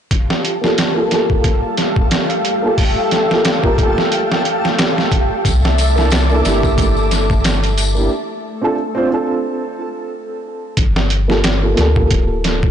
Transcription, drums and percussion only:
0.11 kick medium
0.11 closed hi-hat medium
0.30 snare soft
0.45 closed hi-hat medium
0.64 snare soft
0.78 snare loud
0.78 closed hi-hat medium
1.11 snare soft
1.11 closed hi-hat medium
1.30 kick medium
1.44 kick medium
1.44 closed hi-hat medium
1.77 snare soft
1.77 closed hi-hat medium
1.96 kick medium
2.11 snare loud
2.11 closed hi-hat medium
2.30 closed hi-hat soft
2.45 closed hi-hat medium
2.78 kick medium
2.78 open hi-hat medium
3.11 snare soft
3.11 closed hi-hat medium
3.31 snare soft
3.45 snare loud
3.45 closed hi-hat medium
3.64 kick medium
3.78 kick medium
3.78 closed hi-hat medium
3.98 snare soft
4.12 closed hi-hat medium
4.32 snare soft
4.45 closed hi-hat medium
4.65 snare soft
4.78 snare loud
4.78 closed hi-hat medium
4.98 snare soft
5.12 kick medium
5.12 closed hi-hat medium
5.45 kick medium
5.45 closed hi-hat medium
5.45 tambourine soft
5.63 snare medium
5.63 tambourine soft
5.78 closed hi-hat medium
5.78 tambourine medium
5.97 snare soft
5.97 tambourine soft
6.10 snare loud
6.10 closed hi-hat medium
6.10 tambourine medium
6.29 tambourine soft
6.45 snare soft
6.45 closed hi-hat medium
6.45 tambourine medium
6.63 kick medium
6.63 tambourine soft
6.78 kick loud
6.78 closed hi-hat medium
6.78 tambourine medium
6.97 tambourine soft
7.11 snare soft
7.11 closed hi-hat medium
7.11 tambourine medium
7.30 kick medium
7.30 tambourine soft
7.44 snare loud
7.44 closed hi-hat medium
7.44 tambourine soft
7.63 closed hi-hat soft
7.63 tambourine soft
7.78 closed hi-hat medium
7.78 tambourine medium
7.97 tambourine soft
10.77 kick loud
10.77 closed hi-hat medium
10.96 snare medium
11.10 closed hi-hat medium
11.30 snare soft
11.44 snare loud
11.44 closed hi-hat medium
11.77 snare soft
11.77 closed hi-hat medium
11.96 kick medium
12.11 kick medium
12.11 closed hi-hat medium
12.44 snare soft
12.44 closed hi-hat medium
12.63 kick medium

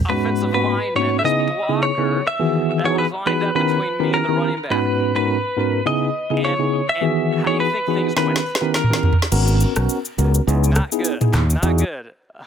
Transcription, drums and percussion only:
8.17 snare medium
8.36 snare medium
8.55 snare medium
8.74 snare medium
8.84 mid tom medium
8.93 snare medium
9.03 floor tom medium
9.13 floor tom loud
9.22 snare medium
9.32 crash loud
9.32 shaker medium
9.48 shaker medium
9.60 shaker medium
9.76 cross-stick loud
9.76 shaker medium
9.89 shaker medium
10.05 shaker medium
10.19 shaker medium
10.35 shaker loud
10.48 shaker medium
10.64 shaker medium
10.75 cross-stick medium
10.75 shaker medium
10.92 shaker medium
11.05 shaker medium
11.21 mid tom medium
11.21 shaker soft
11.33 cross-stick medium
11.33 clap medium
11.33 mid tom loud
11.33 shaker medium
11.50 shaker medium
11.63 shaker medium
11.78 shaker medium

